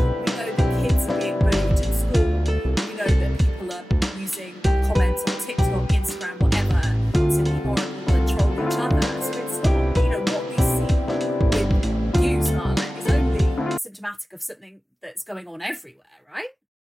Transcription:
Already playing: analog synth bass B1, grand piano C3 B3 D4 E4 F4, nylon-string guitar B4
0.27 snare, closed hi-hat
0.57 analog synth bass B1, grand piano B3 C4 D4 E4, nylon-string guitar G4, kick, closed hi-hat
0.89 kick, closed hi-hat
1.08 grand piano C3 B3 D4 E4, snare
1.21 closed hi-hat
1.41 analog synth bass A1, kick
1.52 analog synth bass G1, snare, closed hi-hat
1.71 kick
1.83 analog synth bass A1, closed hi-hat
2.14 analog synth bass D2, nylon-string guitar F4, kick, closed hi-hat
2.46 nylon-string guitar A4, closed hi-hat
2.65 analog synth bass C2
2.77 snare, closed hi-hat
3.06 analog synth bass C2, nylon-string guitar A4, kick, closed hi-hat
3.39 kick, closed hi-hat
3.71 closed hi-hat
3.91 analog synth bass D2, kick
4.02 snare, closed hi-hat
4.33 closed hi-hat
4.64 analog synth bass C2, nylon-string guitar G4, kick, closed hi-hat
4.95 analog synth bass B1, nylon-string guitar B4, kick, closed hi-hat
5.27 snare, closed hi-hat
5.58 analog synth bass B1, nylon-string guitar G4, kick, closed hi-hat
5.89 kick, closed hi-hat
6.09 snare
6.21 closed hi-hat
6.41 analog synth bass A1, kick
6.52 analog synth bass G1, snare, closed hi-hat
6.71 kick
6.83 analog synth bass A1, closed hi-hat
7.14 analog synth bass D2, grand piano D3 A3 C4 F4, nylon-string guitar F4, kick, closed hi-hat
7.45 nylon-string guitar A4, closed hi-hat
7.65 analog synth bass C2
7.77 snare, closed hi-hat
8.07 analog synth bass C2, grand piano D3 A3 C4 F4, nylon-string guitar A4, kick, closed hi-hat
8.39 kick, closed hi-hat
8.58 grand piano D3 A3 C4 E4
8.66 grand piano F4
8.71 closed hi-hat
8.91 analog synth bass D2, kick
9.02 grand piano B4 D5, snare, closed hi-hat
9.22 grand piano A4 C5
9.33 closed hi-hat
9.51 grand piano F4 A4
9.63 analog synth bass C2, grand piano C3 B3 D4 E4, nylon-string guitar G4, kick, closed hi-hat
9.95 analog synth bass B1, nylon-string guitar B4, kick, closed hi-hat
10.27 snare, closed hi-hat
10.57 analog synth bass B1, grand piano B3 C4 D4 E4, nylon-string guitar G4, kick, closed hi-hat
10.89 kick, closed hi-hat
11.08 grand piano C3 B3 D4 E4, snare
11.21 closed hi-hat
11.41 analog synth bass A1, kick
11.52 analog synth bass G1, snare, closed hi-hat
11.71 kick
11.83 analog synth bass A1, closed hi-hat
12.13 analog synth bass D2, grand piano D3 A3 C4 F4, nylon-string guitar F4, kick, closed hi-hat
12.46 nylon-string guitar A4, closed hi-hat
12.65 analog synth bass C2
12.77 snare, closed hi-hat
13.05 analog synth bass C2, grand piano D3 A3 C4 F4, nylon-string guitar A4, kick, closed hi-hat
13.39 kick, closed hi-hat
13.58 grand piano D3 A3 C4 E4
13.66 grand piano F4
13.71 closed hi-hat

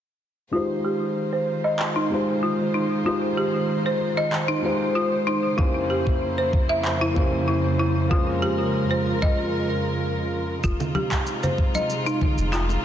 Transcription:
0.51 string section D#3 G#3 F4 C5, felt piano G#3 D#4 F4 G4 C5, marimba F4
0.85 marimba G4
1.33 marimba C5
1.64 marimba D#5
1.79 clap
1.96 marimba D#4
2.09 felt piano G#3 D#4 F4 G4
2.13 felt piano C5
2.43 marimba F4
2.74 marimba D#4
3.04 felt piano G#3 D#4 F4 G4, marimba F4
3.08 felt piano C5
3.37 marimba G4
3.86 marimba C5
4.17 marimba D#5
4.33 clap
4.48 marimba D#4
4.61 felt piano G#3 D#4 F4 G4 C5
4.95 marimba F4
5.27 marimba D#4
5.57 string section F2 C#3 A#3 E4, felt piano A#3 C#4 E4 G4 C5, marimba E4, kick
5.90 marimba G4
6.07 kick
6.38 marimba C5
6.53 kick
6.69 marimba E5
6.85 clap
7.01 marimba E4
7.14 felt piano A#3 C#4 E4 G4, kick
7.18 felt piano C5
7.48 marimba E4
7.79 marimba E4
8.09 string section G#3 F4 A#4, felt piano G#3 A#3 C#4 F4, marimba F4, kick
8.13 felt piano C5
8.42 marimba G4
8.91 marimba C5
9.22 marimba D#5, kick
10.64 sub bass F1, string section C3 G#3 D#4 F4, marimba F4, kick, shaker
10.80 high bongo, low conga, shaker
10.95 marimba G4, high conga
11.12 kick, clap, shaker
11.27 shaker
11.43 marimba C5, low conga, shaker
11.58 kick
11.75 marimba D#5, high conga, shaker
11.90 shaker
12.06 marimba D#4, shaker
12.21 kick, high conga, low conga
12.38 sub bass F1, shaker
12.53 marimba F4, clap, shaker
12.69 high bongo, shaker

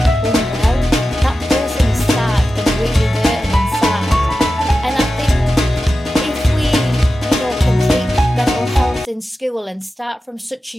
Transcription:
0.05 upright bass G#1, steel-string acoustic guitar E3 G#3 B3 G#4, upright piano E5, kick, snare
0.24 steel-string acoustic guitar E3 G#3 B3 G#4, upright piano E5, snare
0.34 upright bass E1, steel-string acoustic guitar E2 B2 E3 G#3 B3 G#4, snare, hi-hat pedal
0.53 steel-string acoustic guitar E3 G#3 B3 G#4, snare
0.59 snare
0.63 upright bass E1, steel-string acoustic guitar E2 B2 E3 G#3 B3 G#4, kick, snare
0.81 steel-string acoustic guitar E3 G#3 B3 G#4, snare
0.92 upright bass B1, steel-string acoustic guitar E2 B2 E3 G#3 B3 G#4, snare, hi-hat pedal
1.11 upright bass C#2, steel-string acoustic guitar E3 G#3 B3 G#4, snare
1.17 snare
1.22 upright bass E2, steel-string acoustic guitar E3 G#3 B3 G#4, kick, snare
1.40 steel-string acoustic guitar E3 G#3 B3 G#4, snare
1.50 upright bass C#2, steel-string acoustic guitar E2 B2 E3 G#3 B3 G#4, snare, hi-hat pedal
1.68 steel-string acoustic guitar E3 G#3 B3 G#4, snare
1.75 snare
1.79 upright bass G#1, steel-string acoustic guitar E2 B2 E3 G#3 B3 G#4, kick, snare
1.98 upright bass G#1, steel-string acoustic guitar E3 G#3 B3 G#4, snare
2.08 upright bass B1, steel-string acoustic guitar E2 B2 E3 G#3 B3 G#4, snare, hi-hat pedal
2.27 steel-string acoustic guitar E3 G#3 B3 G#4, snare
2.33 steel-string acoustic guitar E3, snare
2.38 upright bass G#1, steel-string acoustic guitar G#3 B3 G#4, kick, snare
2.55 steel-string acoustic guitar E3 G#3 B3 G#4, snare
2.66 upright bass E1, steel-string acoustic guitar E2 B2 E3 G#3 B3 G#4, snare, hi-hat pedal
2.84 steel-string acoustic guitar E3 G#3 B3 G#4, snare
2.90 steel-string acoustic guitar A2, snare
2.95 upright bass A1, steel-string acoustic guitar E3 A3 C#4 A4, kick, snare
3.13 steel-string acoustic guitar A3 C#4 A4, snare
3.24 upright bass E2, steel-string acoustic guitar A2 E3 A3 C#4 A4, upright piano G#5, snare, hi-hat pedal
3.42 upright bass F#2, steel-string acoustic guitar A3 C#4 A4, snare
3.49 snare
3.53 upright bass A2, steel-string acoustic guitar E3 A3 C#4 A4, upright piano B5, kick, snare
3.72 steel-string acoustic guitar A3 C#4 A4, upright piano A5, snare
3.82 upright bass F#2, steel-string acoustic guitar A2 E3 A3 C#4 A4, upright piano B5, snare, hi-hat pedal
4.01 steel-string acoustic guitar A3 C#4 A4, snare
4.07 upright piano C#6, snare
4.11 upright bass C#2, steel-string acoustic guitar A2 E3 A3 C#4 A4, kick, snare
4.29 upright bass C#2, steel-string acoustic guitar A3 C#4 A4, upright piano B5, snare
4.40 upright bass E2, steel-string acoustic guitar A2 E3 A3 C#4 A4, upright piano B5, snare, hi-hat pedal
4.58 steel-string acoustic guitar A3 C#4 A4, upright piano A5, snare
4.65 upright piano G#5, snare
4.70 upright bass C#2, steel-string acoustic guitar E3 A3 C#4 A4, kick, snare
4.88 steel-string acoustic guitar A3 C#4 A4, upright piano G#5, snare
4.99 upright bass A1, steel-string acoustic guitar A2 E3 A3 C#4 A4, snare, hi-hat pedal
5.18 steel-string acoustic guitar A3 C#4 A4, snare
5.23 snare
5.28 upright bass E1, steel-string acoustic guitar E2 B2 E3 G#3 B3 G#4, kick, snare
5.46 steel-string acoustic guitar E3 G#3 B3 G#4, snare
5.57 upright bass B1, steel-string acoustic guitar E2 B2 E3 G#3 B3 G#4, snare, hi-hat pedal
5.76 upright bass C#2, steel-string acoustic guitar E3 G#3 B3 G#4, snare
5.82 snare
5.87 upright bass E2, steel-string acoustic guitar E3 G#3 B3 G#4, kick, snare
6.05 steel-string acoustic guitar E3 G#3 B3 G#4, snare
6.15 upright bass C#2, steel-string acoustic guitar E2 B2 E3 G#3 B3 G#4, snare, hi-hat pedal
6.34 steel-string acoustic guitar E3 G#3 B3 G#4, snare
6.39 snare
6.45 upright bass G#1, steel-string acoustic guitar E2 B2 E3 G#3 B3 G#4, kick, snare
6.63 upright bass G#1, steel-string acoustic guitar E3 G#3 B3 G#4, snare
6.73 upright bass B1, steel-string acoustic guitar E2 B2 E3 G#3 B3 G#4, snare, hi-hat pedal
6.92 steel-string acoustic guitar E3 G#3 B3 G#4, snare
6.98 snare
7.02 upright bass G#1, steel-string acoustic guitar E3 G#3 B3 G#4, kick, snare
7.21 steel-string acoustic guitar E3 G#3 B3 G#4, snare
7.32 upright bass C#2, steel-string acoustic guitar E2 B2 E3 G#3 B3 G#4, snare, hi-hat pedal
7.50 steel-string acoustic guitar E3 G#3 B3 G#4, snare
7.56 snare
7.60 upright bass B1, steel-string acoustic guitar B2 F#3 B3 D#4 F#4, kick, snare
7.79 steel-string acoustic guitar B3 D#4 F#4, snare
7.89 steel-string acoustic guitar B2 F#3 B3 D#4 F#4, upright piano D#5, snare, hi-hat pedal
8.07 upright bass G#2, steel-string acoustic guitar B3 D#4 F#4, snare
8.14 steel-string acoustic guitar F#3, snare
8.18 upright bass B2, steel-string acoustic guitar B3 D#4 F#4, upright piano G#5, kick, snare
8.36 steel-string acoustic guitar B3 D#4 F#4, upright piano F#5, snare
8.46 steel-string acoustic guitar B2 F#3 B3 D#4 F#4, snare, hi-hat pedal
8.65 steel-string acoustic guitar B3 D#4 F#4, snare
8.71 snare
8.75 upright bass D#2, steel-string acoustic guitar B2 F#3 B3 D#4 F#4, upright piano G#5, kick, snare
8.94 upright bass D#2, steel-string acoustic guitar B3 D#4 F#4, snare

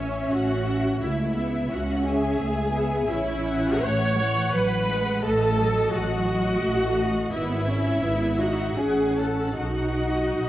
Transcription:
Already playing: double bass section A1, viola section C#4, cello section C#4, violin section C#5 E5
0.31 double bass section A1, viola section F#4, violin section F#5
0.65 violin section E5
1.00 double bass section C#2, cello section A3, viola section E4, violin section E5
1.35 cello section B3, violin section E5
1.70 double bass section C#2, cello section C#4, viola section F#4, violin section F#5
2.04 viola section G#4, violin section E5 G#5
2.40 double bass section C#2, cello section A3
2.73 cello section B3, violin section E5
3.08 double bass section A1, cello section C#4, viola section E4, violin section E5
3.45 violin section F#5
3.82 double bass section A1, cello section A3, viola section C#5, violin section C#6
4.17 cello section E3, violin section F#5
4.53 double bass section A1, cello section F#3, viola section B4, violin section B5
4.87 cello section G#3, violin section F#5
5.23 double bass section A1, cello section A3, viola section A4, violin section D#5 A5
5.59 cello section F#3, violin section D#5
5.93 double bass section A1, viola section F#4, violin section F#5
6.27 violin section D#5
6.62 double bass section A1, cello section A3
6.97 violin section D#5
7.32 double bass section G#1, cello section B3, viola section E4, violin section E5
7.68 cello section C#4, violin section E5
8.03 double bass section G#1, cello section B3
8.40 cello section D#4, viola section F#4, violin section E5 F#5
8.78 double bass section A1, cello section C#4, viola section G#4, violin section F#5 G#5
9.17 viola section A4, violin section F#5 A5
9.57 double bass section B1, cello section D#4, viola section F#4, violin section F#5
9.98 violin section D#5
10.37 double bass section B1

